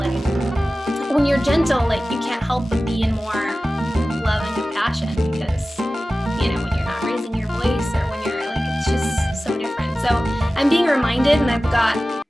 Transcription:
Already playing: C2 C4
0.05 high timbale
0.15 low timbale
0.25 C2 C4 F4 G4, bombo low, bombo rim, high conga, low conga, low timbale, short guiro
0.35 low timbale
0.41 bombo rim, high conga, short guiro
0.46 low timbale
0.52 F#4, cowbell, long guiro
0.56 G1 G4, bombo low, bombo rim, high conga
0.86 A#3 D4 G4, bombo rim, high conga, short guiro
1.02 bombo rim, short guiro
1.18 A#1 F4, bombo rim, cowbell, high conga, long guiro
1.33 F4, high conga
1.47 A#1 A#3 D4 G4, bombo low, bombo rim, high conga, short guiro
1.62 C4, bombo rim, high conga, short guiro
1.78 G1 A#3, bombo low, bombo rim, cowbell, long guiro
1.95 low conga
2.10 A#3 D4 G4, bombo rim, high conga, short guiro
2.26 bombo rim, short guiro
2.41 A#1, bombo rim, cowbell, high conga, long guiro
2.57 high conga
2.72 A#1 A#3 D4 G4, bombo low, bombo rim, high conga, low conga, short guiro
2.87 bombo rim, high conga, short guiro
3.02 G1, bombo low, bombo rim, cowbell, high conga, long guiro
3.33 C4 D#4 G4, bombo rim, high conga, short guiro
3.48 F4, bombo rim, short guiro
3.63 D#2 G4, bombo rim, cowbell, high conga, long guiro
3.78 A#4, high conga
3.94 D#2 C4 D#4 G4 C5, bombo low, bombo rim, high conga, low timbale, short guiro
4.10 F5, bombo rim, high conga, short guiro
4.25 G1, bombo low, bombo rim, cowbell, high conga, long guiro
4.40 A#4 D#5, low conga
4.56 C4 D#4 G4, bombo rim, high conga, short guiro
4.71 bombo rim, short guiro
4.87 D#2, bombo rim, cowbell, high conga, long guiro
5.03 high conga
5.12 low conga
5.17 D#2 C4 D#4 A4, bombo low, bombo rim, short guiro
5.22 low conga
5.33 bombo rim, low conga, short guiro
5.48 G1, bombo low, bombo rim, cowbell, high conga, long guiro
5.78 A#3 C4 D4 G4, bombo rim, high conga, short guiro
5.94 F4, bombo rim, short guiro
6.10 A#1 G4, bombo rim, cowbell, high conga, long guiro
6.26 A#4, high conga
6.40 A#1 A#3 D4 G4 C5, bombo low, bombo rim, high conga, low timbale, short guiro
6.56 F5, bombo rim, short guiro
6.71 G1, bombo low, bombo rim, cowbell, high conga, long guiro
6.86 A#4 D5, low conga
7.02 A#3 D4 F4, bombo rim, high conga, short guiro
7.17 bombo rim, short guiro
7.32 A#1, bombo rim, cowbell, high conga, long guiro
7.49 F4
7.64 A#1 A#3 D4 G4 A#4, bombo low, bombo rim, high conga, low conga, low timbale, short guiro
7.79 A#4, bombo rim, high conga, short guiro
7.94 G1, bombo low, bombo rim, cowbell, long guiro
8.11 C5
8.25 C4 D#4 G4 F5, bombo rim, high conga, short guiro
8.40 G5, bombo rim, short guiro
8.56 D#2, bombo rim, cowbell, high conga, long guiro
8.86 D#2 C4 D#4 G4, bombo low, bombo rim, high conga, short guiro
9.02 bombo rim, high conga, short guiro
9.17 G1, bombo low, bombo rim, cowbell, high conga, long guiro
9.33 low conga
9.48 C4 D#4 G4, bombo rim, high conga, short guiro
9.64 A#4, bombo rim, short guiro
9.78 D#2 C5, bombo rim, cowbell, high conga, long guiro
9.95 A#1 A#4
10.09 A1 C4 D#4 G4, bombo low, bombo rim, high conga, low conga, short guiro
10.25 G1, bombo rim, high conga, short guiro
10.40 G1 A#4 D5, bombo low, bombo rim, cowbell, high conga, long guiro
10.56 G4 A#4
10.71 A#3 D4 G4, bombo rim, high conga, short guiro
10.86 G4 A#4, bombo rim, short guiro
11.02 A#1 G4 C5, bombo rim, cowbell, high conga, long guiro
11.18 G4 A#4, high conga
11.33 A#1 A#3 D4 G4, bombo low, bombo rim, high conga, low timbale, short guiro
11.48 D#4 G4, bombo rim, high conga, short guiro
11.63 G1 D4 F4, bombo low, bombo rim, cowbell, high conga, long guiro
11.94 A#3 D4 G4 A4, bombo rim, high conga, short guiro
12.09 bombo rim, short guiro

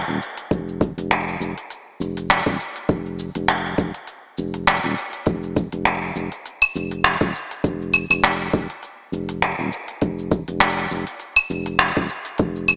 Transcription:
0.08 D#1, shaker
0.22 shaker
0.38 open hi-hat, shaker
0.51 F1, kick, open hi-hat, shaker
0.69 shaker
0.81 kick, shaker
0.98 F1, open hi-hat, shaker
1.11 finger snap, open hi-hat, shaker
1.28 shaker
1.40 F1, shaker
1.57 open hi-hat, shaker
1.70 open hi-hat, shaker
2.00 F1, shaker
2.17 open hi-hat, shaker
2.30 finger snap, open hi-hat, shaker
2.46 D#1, kick, shaker
2.60 shaker
2.76 open hi-hat, shaker
2.89 F1, kick, open hi-hat, shaker
3.06 shaker
3.19 shaker
3.35 F1, open hi-hat, shaker
3.48 finger snap, open hi-hat, shaker
3.66 shaker
3.78 F1, kick, shaker
3.95 open hi-hat, shaker
4.08 open hi-hat, shaker
4.38 F1, shaker
4.54 open hi-hat, shaker
4.67 finger snap, open hi-hat, shaker
4.84 D#1, shaker
4.98 shaker
5.13 open hi-hat, shaker
5.26 F1, kick, open hi-hat, shaker
5.43 shaker
5.57 kick, shaker
5.72 F1, open hi-hat, shaker
5.85 finger snap, open hi-hat, shaker
6.03 shaker
6.16 F1, shaker
6.32 open hi-hat, shaker
6.46 open hi-hat, shaker
6.62 claves
6.76 F1, shaker
6.92 open hi-hat, shaker
7.05 finger snap, open hi-hat, shaker
7.21 D#1, kick, shaker
7.35 shaker
7.52 open hi-hat, shaker
7.64 F1, kick, open hi-hat, shaker
7.82 shaker
7.94 claves, shaker
8.10 F1, open hi-hat, claves, shaker
8.23 finger snap, open hi-hat, shaker
8.41 shaker
8.53 F1, kick, shaker
8.70 open hi-hat, shaker
8.83 open hi-hat, shaker
9.12 F1, shaker
9.29 open hi-hat, shaker
9.43 finger snap, open hi-hat, shaker
9.59 D#1, shaker
9.72 shaker
9.88 open hi-hat, shaker
10.01 F1, kick, open hi-hat, shaker
10.19 shaker
10.31 kick, shaker
10.48 F1, open hi-hat, shaker
10.60 finger snap, open hi-hat, shaker
10.78 shaker
10.91 F1, shaker
11.07 open hi-hat, shaker
11.20 open hi-hat, shaker
11.36 claves
11.50 F1, shaker
11.66 open hi-hat, shaker
11.79 finger snap, open hi-hat, shaker
11.96 D#1, kick, shaker
12.09 shaker
12.25 open hi-hat, shaker
12.38 F1, kick, open hi-hat, shaker
12.56 shaker
12.68 claves, shaker

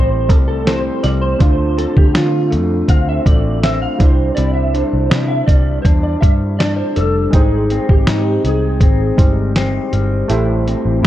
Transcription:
Already playing: A1 A2 G3 A3 C4 E4 G4 C5
0.29 C2 G3 A4, kick, closed hi-hat
0.48 A4
0.65 A3 C4 E4 G4 C5, snare, closed hi-hat
1.03 C2 G3 D5, snare, closed hi-hat
1.22 C5
1.39 D2 D3 A3 D4 F4, kick, closed hi-hat
1.44 C5
1.77 C4 A4, closed hi-hat
1.97 D2 G4, kick
2.14 D3 F4, snare, closed hi-hat
2.51 F2 A3, closed hi-hat
2.88 D2 C4 F5, kick, closed hi-hat
3.09 E5
3.26 A1 A3 D5, kick, closed hi-hat
3.63 C4 E5, snare, closed hi-hat
3.82 F5
3.99 C2 C3 G3 D4 E4 C5, kick, closed hi-hat
4.04 C5
4.35 C2 C3 E4 D5, closed hi-hat
4.54 E5
4.74 D4 C5, closed hi-hat
4.93 C2
5.10 C3 E4 D5, snare, closed hi-hat
5.28 E5
5.47 C2 G3 D5, kick, closed hi-hat
5.82 E2 D4 C5, kick, closed hi-hat
6.03 D5
6.21 G2 G3 E5, kick, closed hi-hat
6.59 D4 D5, snare, closed hi-hat
6.76 C5
6.96 F1 G3 A4, closed hi-hat
7.31 G#1 G#3 D#4 G#4 G5, kick, closed hi-hat
7.35 D#4 C5
7.70 C4, closed hi-hat
7.89 G#1 G4, kick
8.07 G#2 D#4, snare, closed hi-hat
8.44 C2 G#4, closed hi-hat
8.81 G#1 C4, kick, closed hi-hat
9.17 G1 G3 G#3 D#4 G4 C5, kick, closed hi-hat
9.56 C4, snare, closed hi-hat
9.93 G1 G3, closed hi-hat
10.28 A1 A2 A3 E4 G4, closed hi-hat
10.33 C5
10.67 C4, closed hi-hat
10.85 A1
11.03 A2 E4

